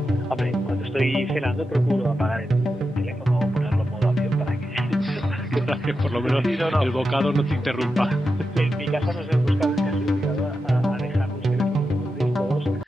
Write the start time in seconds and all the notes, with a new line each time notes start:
0.09 G2
0.39 B2
0.54 G3
0.69 G2
0.99 B2
1.15 G3
1.30 D3
1.45 G2
1.75 B2
1.90 G3
2.05 D3
2.20 G2
2.50 B2
2.66 G3
2.81 D3
2.96 G2
3.26 B2
3.41 G3
3.56 D3
3.72 G2
4.02 B2
4.17 G3
4.32 D3
4.47 G2
4.78 B2
4.93 G3
5.08 D3
5.23 G2
5.53 B2
5.69 G3
5.84 D3
5.99 G2
6.29 B2
6.44 G3
6.60 D3
6.75 G2
7.05 B2
7.20 G3
7.35 D3
7.51 G2
7.81 B2
7.96 G3
8.11 D3
8.26 G2
8.57 B2
8.72 G3
8.87 D3
9.02 G2
9.32 B2
9.47 G2
9.63 D4
9.78 G3
9.93 G2
10.08 G2
10.23 D3
10.38 G2
10.69 B2
10.84 G3
10.99 D3
11.14 G2
11.45 B2
11.60 G3
11.75 D3
11.90 G2
12.20 B2
12.35 G3
12.50 D3
12.66 G2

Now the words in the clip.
Hombre, cuando estoy cenando procuro apagar el, teléfono o ponerlo en modo avión para que... para que por lo menos el bocado no te interrumpa. en mi casa nos hemos casi obligado a, dejar los teléfonos móviles todos